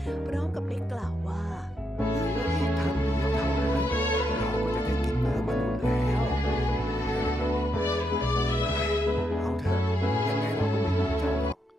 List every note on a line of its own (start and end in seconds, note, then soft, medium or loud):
0.00 0.31 G#4 soft
0.00 0.30 F5 medium
0.06 0.28 D#2 medium
0.06 0.77 D#3 medium
0.06 0.40 G3 medium
0.06 0.40 C#4 medium
0.06 0.41 D#4 medium
0.06 0.41 A#4 medium
0.32 0.51 F2 medium
0.54 0.95 G2 medium
0.54 0.80 C#4 medium
0.54 0.79 A#4 medium
0.80 1.27 G4 soft
0.80 1.26 D#5 medium
1.02 1.52 E2 medium
1.02 1.73 E3 medium
1.29 1.50 B4 soft
1.29 1.49 G#5 medium
1.50 1.73 F#1 medium
1.50 1.76 F#5 medium
1.77 1.95 G#1 medium
1.77 1.98 G#4 soft
1.77 2.23 E5 medium
1.98 2.40 A1 loud
1.98 2.69 A2 medium
1.98 2.25 A3 medium
1.98 2.25 C#4 medium
1.98 2.24 C#4 medium
1.98 2.26 E4 medium
1.98 2.24 E4 medium
1.98 2.26 G#4 medium
1.98 2.24 A4 medium
1.98 2.26 C#5 medium
2.26 2.94 C#4 medium
2.26 2.94 E4 medium
2.26 2.72 G#4 loud
2.35 2.51 A3 medium
2.35 2.51 C#4 medium
2.35 2.51 E4 medium
2.35 2.52 G#4 medium
2.35 2.52 B4 medium
2.46 2.87 E2 medium
2.60 2.77 A3 medium
2.60 2.77 C#4 medium
2.60 2.77 E4 medium
2.60 2.78 G#4 medium
2.60 2.78 C#5 medium
2.74 2.94 G#4 medium
2.83 3.17 A3 medium
2.83 3.17 C#4 medium
2.83 3.17 E4 medium
2.83 3.18 G#4 medium
2.83 3.18 C#5 medium
2.95 3.36 C#2 loud
2.95 3.87 C#4 medium
2.95 3.87 E4 medium
2.95 3.70 A4 loud
3.32 3.47 A3 medium
3.32 3.48 C#4 medium
3.32 3.48 E4 medium
3.32 3.48 G#4 medium
3.32 3.48 E5 medium
3.43 3.84 C#2 medium
3.56 3.80 A3 medium
3.56 3.80 C#4 medium
3.56 3.81 E4 medium
3.56 3.81 G#4 medium
3.56 3.81 B4 medium
3.69 3.91 B4 loud
3.90 4.32 D2 loud
3.90 4.61 D3 medium
3.90 4.17 A3 medium
3.90 4.17 B3 medium
3.90 4.18 D4 medium
3.90 4.18 F4 medium
3.90 4.64 F4 medium
3.90 4.38 A4 medium
3.90 4.18 B4 medium
3.90 4.17 C#5 loud
4.17 4.39 B4 loud
4.27 4.43 A3 medium
4.27 4.43 B3 medium
4.27 4.43 D4 medium
4.27 4.44 F4 medium
4.27 4.44 C#5 medium
4.39 4.79 A1 medium
4.39 4.64 A4 medium
4.51 4.69 A3 medium
4.51 4.69 B3 medium
4.51 4.69 D4 medium
4.51 4.69 F4 medium
4.51 4.69 B4 medium
4.65 5.57 F4 medium
4.65 5.30 A4 medium
4.75 5.09 A3 medium
4.75 5.09 B3 medium
4.75 5.09 D4 medium
4.75 5.09 F4 medium
4.75 5.10 D5 medium
4.87 5.09 C#2 loud
5.13 5.31 B1 medium
5.23 5.39 A3 medium
5.23 5.39 B3 medium
5.23 5.39 D4 medium
5.23 5.40 F4 medium
5.23 5.40 G#4 medium
5.35 5.75 A1 medium
5.47 5.72 A3 medium
5.47 5.72 B3 medium
5.47 5.72 D4 medium
5.47 5.72 F4 medium
5.47 5.73 C#5 loud
5.82 6.23 B1 loud
5.82 6.53 B2 medium
5.82 6.09 A3 medium
5.82 6.09 B3 medium
5.82 6.09 D4 medium
5.82 6.08 D4 medium
5.82 6.75 F#4 medium
5.82 6.10 F#4 medium
5.82 6.07 A4 medium
5.82 6.10 B4 medium
6.09 6.78 D4 medium
6.09 6.78 G#4 loud
6.19 6.35 A3 medium
6.19 6.35 B3 medium
6.19 6.35 D4 medium
6.19 6.35 F#4 medium
6.19 6.36 D5 medium
6.30 6.53 C#2 medium
6.43 6.60 A3 medium
6.43 6.61 B3 medium
6.43 6.61 D4 medium
6.43 6.61 F#4 medium
6.43 6.61 D5 medium
6.56 6.75 B1 medium
6.67 7.01 A3 medium
6.67 7.01 B3 medium
6.67 7.01 D4 medium
6.67 7.01 F#4 medium
6.67 7.01 B4 medium
6.78 7.01 A1 loud
6.78 7.70 D4 medium
6.78 7.70 F#4 medium
6.78 7.53 A4 loud
7.04 7.23 G#1 loud
7.14 7.30 A3 medium
7.14 7.31 B3 medium
7.14 7.31 D4 medium
7.14 7.31 F#4 medium
7.14 7.31 A4 medium
7.25 7.73 D2 loud
7.39 7.63 A3 medium
7.39 7.64 B3 medium
7.39 7.64 D4 medium
7.39 7.64 F#4 medium
7.39 7.64 B4 medium
7.53 7.73 B4 medium
7.73 8.14 E2 loud
7.73 8.44 E3 medium
7.73 8.00 G#3 medium
7.73 8.00 B3 medium
7.73 8.01 D4 medium
7.73 8.01 E4 medium
7.73 8.48 G#4 medium
7.73 8.01 B4 medium
7.73 8.00 B4 medium
7.73 7.99 D5 loud
8.02 8.22 B4 loud
8.10 8.26 G#3 medium
8.10 8.26 B3 medium
8.10 8.27 D4 medium
8.10 8.27 E4 medium
8.10 8.27 G#4 medium
8.22 8.62 B1 medium
8.22 8.48 D5 loud
8.34 8.52 G#3 medium
8.34 8.52 B3 medium
8.34 8.52 D4 medium
8.34 8.52 E4 medium
8.34 8.52 F#4 medium
8.49 9.40 G#4 medium
8.49 9.40 B4 medium
8.49 9.18 E5 loud
8.58 8.92 G#3 medium
8.58 8.92 B3 medium
8.58 8.92 D4 medium
8.58 8.92 E4 medium
8.58 8.92 D5 medium
8.69 9.17 D2 medium
9.06 9.22 G#3 medium
9.06 9.22 B3 medium
9.06 9.22 D4 medium
9.06 9.22 E4 medium
9.06 9.22 B4 medium
9.17 9.58 E2 medium
9.30 9.54 G#3 medium
9.30 9.55 B3 medium
9.30 9.55 D4 medium
9.30 9.55 E4 medium
9.30 9.55 G#4 loud
9.64 10.13 F#2 medium
9.64 9.91 A3 medium
9.64 9.92 C#4 medium
9.64 9.91 C#4 medium
9.64 9.92 E4 medium
9.64 9.91 E4 medium
9.64 9.92 F#4 medium
9.64 9.90 A4 medium
9.64 9.92 C#5 medium
9.92 10.60 C#4 medium
9.92 10.60 E4 medium
9.92 10.61 G#4 loud
10.01 10.17 A3 medium
10.01 10.17 C#4 medium
10.01 10.18 E4 medium
10.01 10.18 F#4 medium
10.01 10.18 B4 medium
10.13 10.54 A2 medium
10.25 10.43 A3 medium
10.25 10.43 C#4 medium
10.25 10.43 E4 medium
10.25 10.44 F#4 medium
10.25 10.44 B4 medium
10.49 10.83 A3 medium
10.49 10.83 C#4 medium
10.49 10.84 E4 medium
10.49 10.84 F#4 medium
10.49 10.84 C#5 medium
10.60 10.83 G#2 medium
10.60 11.52 C#4 medium
10.60 11.52 E4 medium
10.60 11.35 A4 medium
10.87 11.05 F#2 medium
10.97 11.13 A3 medium
10.97 11.13 C#4 medium
10.97 11.14 E4 medium
10.97 11.14 F#4 medium
10.97 11.14 E5 medium
11.08 11.49 D2 medium
11.22 11.46 A3 medium
11.22 11.46 C#4 medium
11.22 11.47 E4 medium
11.22 11.47 F#4 medium
11.22 11.47 C#5 medium
11.35 11.52 B4 loud